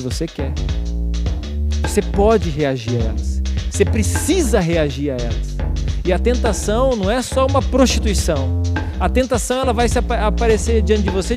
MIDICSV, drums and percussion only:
0, 0, Header, 1, 2, 480
1, 0, Start_track
1, 0, Tempo, 576923
1, 572, Time_signature, 4, 2, 24, 8
1, 9439, End_track
2, 0, Start_track
2, 0, Title_t, "Drums"
2, 90, Note_on_c, 9, 36, 95
2, 90, Note_on_c, 9, 46, 64
2, 93, Note_on_c, 9, 82, 51
2, 173, Note_off_c, 9, 36, 0
2, 173, Note_off_c, 9, 46, 0
2, 176, Note_off_c, 9, 82, 0
2, 229, Note_on_c, 9, 46, 31
2, 232, Note_on_c, 9, 82, 32
2, 312, Note_off_c, 9, 46, 0
2, 316, Note_off_c, 9, 82, 0
2, 325, Note_on_c, 9, 45, 76
2, 408, Note_off_c, 9, 45, 0
2, 471, Note_on_c, 9, 46, 42
2, 474, Note_on_c, 9, 82, 63
2, 554, Note_off_c, 9, 46, 0
2, 557, Note_off_c, 9, 82, 0
2, 572, Note_on_c, 9, 36, 93
2, 572, Note_on_c, 9, 46, 62
2, 575, Note_on_c, 9, 82, 52
2, 655, Note_off_c, 9, 36, 0
2, 655, Note_off_c, 9, 46, 0
2, 658, Note_off_c, 9, 82, 0
2, 712, Note_on_c, 9, 82, 31
2, 795, Note_off_c, 9, 82, 0
2, 948, Note_on_c, 9, 46, 28
2, 951, Note_on_c, 9, 82, 66
2, 1031, Note_off_c, 9, 46, 0
2, 1034, Note_off_c, 9, 82, 0
2, 1050, Note_on_c, 9, 45, 76
2, 1050, Note_on_c, 9, 46, 69
2, 1052, Note_on_c, 9, 36, 105
2, 1053, Note_on_c, 9, 82, 60
2, 1133, Note_off_c, 9, 45, 0
2, 1133, Note_off_c, 9, 46, 0
2, 1135, Note_off_c, 9, 36, 0
2, 1137, Note_off_c, 9, 82, 0
2, 1190, Note_on_c, 9, 46, 41
2, 1193, Note_on_c, 9, 82, 32
2, 1273, Note_off_c, 9, 46, 0
2, 1277, Note_off_c, 9, 82, 0
2, 1432, Note_on_c, 9, 46, 33
2, 1435, Note_on_c, 9, 82, 72
2, 1515, Note_off_c, 9, 46, 0
2, 1519, Note_off_c, 9, 82, 0
2, 1533, Note_on_c, 9, 36, 108
2, 1535, Note_on_c, 9, 37, 71
2, 1535, Note_on_c, 9, 46, 61
2, 1538, Note_on_c, 9, 82, 53
2, 1616, Note_off_c, 9, 36, 0
2, 1618, Note_off_c, 9, 37, 0
2, 1618, Note_off_c, 9, 46, 0
2, 1622, Note_off_c, 9, 82, 0
2, 1678, Note_on_c, 9, 46, 31
2, 1681, Note_on_c, 9, 82, 34
2, 1761, Note_off_c, 9, 46, 0
2, 1764, Note_off_c, 9, 82, 0
2, 1779, Note_on_c, 9, 45, 71
2, 1863, Note_off_c, 9, 45, 0
2, 1919, Note_on_c, 9, 46, 30
2, 1922, Note_on_c, 9, 82, 60
2, 2002, Note_off_c, 9, 46, 0
2, 2005, Note_off_c, 9, 82, 0
2, 2012, Note_on_c, 9, 36, 97
2, 2023, Note_on_c, 9, 46, 62
2, 2026, Note_on_c, 9, 82, 52
2, 2096, Note_off_c, 9, 36, 0
2, 2106, Note_off_c, 9, 46, 0
2, 2110, Note_off_c, 9, 82, 0
2, 2159, Note_on_c, 9, 46, 30
2, 2163, Note_on_c, 9, 82, 32
2, 2242, Note_off_c, 9, 46, 0
2, 2246, Note_off_c, 9, 82, 0
2, 2395, Note_on_c, 9, 46, 42
2, 2399, Note_on_c, 9, 82, 63
2, 2479, Note_off_c, 9, 46, 0
2, 2482, Note_off_c, 9, 82, 0
2, 2493, Note_on_c, 9, 36, 101
2, 2499, Note_on_c, 9, 45, 69
2, 2499, Note_on_c, 9, 46, 55
2, 2502, Note_on_c, 9, 82, 52
2, 2576, Note_off_c, 9, 36, 0
2, 2582, Note_off_c, 9, 45, 0
2, 2582, Note_off_c, 9, 46, 0
2, 2585, Note_off_c, 9, 82, 0
2, 2642, Note_on_c, 9, 82, 31
2, 2725, Note_off_c, 9, 82, 0
2, 2875, Note_on_c, 9, 46, 28
2, 2878, Note_on_c, 9, 82, 68
2, 2958, Note_off_c, 9, 46, 0
2, 2961, Note_off_c, 9, 82, 0
2, 2972, Note_on_c, 9, 36, 109
2, 2978, Note_on_c, 9, 46, 72
2, 2981, Note_on_c, 9, 82, 64
2, 3055, Note_off_c, 9, 36, 0
2, 3061, Note_off_c, 9, 46, 0
2, 3065, Note_off_c, 9, 82, 0
2, 3114, Note_on_c, 9, 46, 40
2, 3118, Note_on_c, 9, 82, 32
2, 3197, Note_off_c, 9, 46, 0
2, 3201, Note_off_c, 9, 82, 0
2, 3218, Note_on_c, 9, 45, 71
2, 3301, Note_off_c, 9, 45, 0
2, 3356, Note_on_c, 9, 82, 71
2, 3439, Note_off_c, 9, 82, 0
2, 3452, Note_on_c, 9, 36, 104
2, 3457, Note_on_c, 9, 37, 76
2, 3457, Note_on_c, 9, 46, 57
2, 3460, Note_on_c, 9, 82, 51
2, 3535, Note_off_c, 9, 36, 0
2, 3540, Note_off_c, 9, 37, 0
2, 3540, Note_off_c, 9, 46, 0
2, 3543, Note_off_c, 9, 82, 0
2, 3592, Note_on_c, 9, 46, 28
2, 3595, Note_on_c, 9, 82, 33
2, 3675, Note_off_c, 9, 46, 0
2, 3679, Note_off_c, 9, 82, 0
2, 3836, Note_on_c, 9, 82, 69
2, 3920, Note_off_c, 9, 82, 0
2, 3932, Note_on_c, 9, 36, 101
2, 3933, Note_on_c, 9, 45, 69
2, 3933, Note_on_c, 9, 46, 64
2, 3937, Note_on_c, 9, 82, 54
2, 4015, Note_off_c, 9, 36, 0
2, 4016, Note_off_c, 9, 45, 0
2, 4016, Note_off_c, 9, 46, 0
2, 4020, Note_off_c, 9, 82, 0
2, 4074, Note_on_c, 9, 46, 28
2, 4077, Note_on_c, 9, 82, 32
2, 4157, Note_off_c, 9, 46, 0
2, 4160, Note_off_c, 9, 82, 0
2, 4315, Note_on_c, 9, 46, 43
2, 4319, Note_on_c, 9, 82, 65
2, 4398, Note_off_c, 9, 46, 0
2, 4402, Note_off_c, 9, 82, 0
2, 4412, Note_on_c, 9, 36, 104
2, 4416, Note_on_c, 9, 46, 60
2, 4419, Note_on_c, 9, 82, 55
2, 4495, Note_off_c, 9, 36, 0
2, 4499, Note_off_c, 9, 46, 0
2, 4502, Note_off_c, 9, 82, 0
2, 4560, Note_on_c, 9, 82, 31
2, 4643, Note_off_c, 9, 82, 0
2, 4654, Note_on_c, 9, 45, 74
2, 4737, Note_off_c, 9, 45, 0
2, 4794, Note_on_c, 9, 46, 28
2, 4797, Note_on_c, 9, 82, 64
2, 4877, Note_off_c, 9, 46, 0
2, 4881, Note_off_c, 9, 82, 0
2, 4890, Note_on_c, 9, 36, 104
2, 4895, Note_on_c, 9, 46, 65
2, 4899, Note_on_c, 9, 82, 62
2, 4974, Note_off_c, 9, 36, 0
2, 4979, Note_off_c, 9, 46, 0
2, 4982, Note_off_c, 9, 82, 0
2, 5034, Note_on_c, 9, 46, 38
2, 5037, Note_on_c, 9, 82, 33
2, 5117, Note_off_c, 9, 46, 0
2, 5121, Note_off_c, 9, 82, 0
2, 5273, Note_on_c, 9, 46, 28
2, 5276, Note_on_c, 9, 82, 69
2, 5356, Note_off_c, 9, 46, 0
2, 5359, Note_off_c, 9, 82, 0
2, 5371, Note_on_c, 9, 36, 102
2, 5372, Note_on_c, 9, 37, 67
2, 5372, Note_on_c, 9, 45, 68
2, 5372, Note_on_c, 9, 46, 60
2, 5375, Note_on_c, 9, 82, 49
2, 5454, Note_off_c, 9, 36, 0
2, 5455, Note_off_c, 9, 37, 0
2, 5455, Note_off_c, 9, 45, 0
2, 5455, Note_off_c, 9, 46, 0
2, 5458, Note_off_c, 9, 82, 0
2, 5511, Note_on_c, 9, 46, 29
2, 5514, Note_on_c, 9, 82, 32
2, 5594, Note_off_c, 9, 46, 0
2, 5598, Note_off_c, 9, 82, 0
2, 5751, Note_on_c, 9, 46, 28
2, 5755, Note_on_c, 9, 82, 65
2, 5834, Note_off_c, 9, 46, 0
2, 5838, Note_off_c, 9, 82, 0
2, 5848, Note_on_c, 9, 46, 60
2, 5849, Note_on_c, 9, 36, 100
2, 5851, Note_on_c, 9, 82, 52
2, 5931, Note_off_c, 9, 46, 0
2, 5932, Note_off_c, 9, 36, 0
2, 5934, Note_off_c, 9, 82, 0
2, 5987, Note_on_c, 9, 46, 30
2, 5990, Note_on_c, 9, 82, 32
2, 6070, Note_off_c, 9, 46, 0
2, 6074, Note_off_c, 9, 82, 0
2, 6088, Note_on_c, 9, 45, 73
2, 6171, Note_off_c, 9, 45, 0
2, 6228, Note_on_c, 9, 46, 40
2, 6232, Note_on_c, 9, 82, 62
2, 6311, Note_off_c, 9, 46, 0
2, 6315, Note_off_c, 9, 82, 0
2, 6329, Note_on_c, 9, 36, 95
2, 6332, Note_on_c, 9, 46, 57
2, 6335, Note_on_c, 9, 82, 53
2, 6412, Note_off_c, 9, 36, 0
2, 6415, Note_off_c, 9, 46, 0
2, 6418, Note_off_c, 9, 82, 0
2, 6473, Note_on_c, 9, 82, 31
2, 6557, Note_off_c, 9, 82, 0
2, 6572, Note_on_c, 9, 45, 76
2, 6656, Note_off_c, 9, 45, 0
2, 6712, Note_on_c, 9, 46, 29
2, 6716, Note_on_c, 9, 82, 63
2, 6796, Note_off_c, 9, 46, 0
2, 6799, Note_off_c, 9, 82, 0
2, 6808, Note_on_c, 9, 36, 106
2, 6814, Note_on_c, 9, 46, 68
2, 6817, Note_on_c, 9, 82, 57
2, 6891, Note_off_c, 9, 36, 0
2, 6897, Note_off_c, 9, 46, 0
2, 6901, Note_off_c, 9, 82, 0
2, 6954, Note_on_c, 9, 46, 41
2, 6958, Note_on_c, 9, 82, 30
2, 7038, Note_off_c, 9, 46, 0
2, 7041, Note_off_c, 9, 82, 0
2, 7193, Note_on_c, 9, 82, 67
2, 7277, Note_off_c, 9, 82, 0
2, 7288, Note_on_c, 9, 36, 106
2, 7291, Note_on_c, 9, 37, 69
2, 7291, Note_on_c, 9, 45, 73
2, 7291, Note_on_c, 9, 46, 54
2, 7294, Note_on_c, 9, 82, 47
2, 7372, Note_off_c, 9, 36, 0
2, 7374, Note_off_c, 9, 37, 0
2, 7374, Note_off_c, 9, 45, 0
2, 7374, Note_off_c, 9, 46, 0
2, 7378, Note_off_c, 9, 82, 0
2, 7432, Note_on_c, 9, 46, 29
2, 7435, Note_on_c, 9, 82, 32
2, 7515, Note_off_c, 9, 46, 0
2, 7518, Note_off_c, 9, 82, 0
2, 7677, Note_on_c, 9, 82, 68
2, 7760, Note_off_c, 9, 82, 0
2, 7770, Note_on_c, 9, 36, 95
2, 7773, Note_on_c, 9, 46, 61
2, 7776, Note_on_c, 9, 82, 54
2, 7853, Note_off_c, 9, 36, 0
2, 7856, Note_off_c, 9, 46, 0
2, 7859, Note_off_c, 9, 82, 0
2, 7914, Note_on_c, 9, 46, 29
2, 7917, Note_on_c, 9, 82, 34
2, 7997, Note_off_c, 9, 46, 0
2, 8000, Note_off_c, 9, 82, 0
2, 8014, Note_on_c, 9, 45, 78
2, 8097, Note_off_c, 9, 45, 0
2, 8150, Note_on_c, 9, 46, 40
2, 8154, Note_on_c, 9, 82, 63
2, 8234, Note_off_c, 9, 46, 0
2, 8237, Note_off_c, 9, 82, 0
2, 8250, Note_on_c, 9, 36, 99
2, 8253, Note_on_c, 9, 46, 57
2, 8256, Note_on_c, 9, 82, 49
2, 8333, Note_off_c, 9, 36, 0
2, 8336, Note_off_c, 9, 46, 0
2, 8339, Note_off_c, 9, 82, 0
2, 8398, Note_on_c, 9, 82, 30
2, 8481, Note_off_c, 9, 82, 0
2, 8634, Note_on_c, 9, 46, 30
2, 8638, Note_on_c, 9, 82, 62
2, 8718, Note_off_c, 9, 46, 0
2, 8721, Note_off_c, 9, 82, 0
2, 8731, Note_on_c, 9, 36, 97
2, 8735, Note_on_c, 9, 45, 92
2, 8735, Note_on_c, 9, 46, 74
2, 8738, Note_on_c, 9, 82, 58
2, 8814, Note_off_c, 9, 36, 0
2, 8818, Note_off_c, 9, 45, 0
2, 8818, Note_off_c, 9, 46, 0
2, 8822, Note_off_c, 9, 82, 0
2, 8874, Note_on_c, 9, 46, 41
2, 8877, Note_on_c, 9, 82, 31
2, 8957, Note_off_c, 9, 46, 0
2, 8960, Note_off_c, 9, 82, 0
2, 9114, Note_on_c, 9, 46, 32
2, 9118, Note_on_c, 9, 82, 68
2, 9198, Note_off_c, 9, 46, 0
2, 9201, Note_off_c, 9, 82, 0
2, 9212, Note_on_c, 9, 36, 105
2, 9219, Note_on_c, 9, 37, 68
2, 9219, Note_on_c, 9, 46, 63
2, 9222, Note_on_c, 9, 82, 51
2, 9295, Note_off_c, 9, 36, 0
2, 9302, Note_off_c, 9, 37, 0
2, 9302, Note_off_c, 9, 46, 0
2, 9305, Note_off_c, 9, 82, 0
2, 9356, Note_on_c, 9, 46, 31
2, 9359, Note_on_c, 9, 82, 29
2, 9439, Note_off_c, 9, 46, 0
2, 9439, Note_off_c, 9, 82, 0
2, 9439, End_track
0, 0, End_of_file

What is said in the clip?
você quer. Você pode reagir a elas. Você precisa reagir a elas. E a tentação não é só uma prostituição. A tentação ela vai se ap aparecer diante de você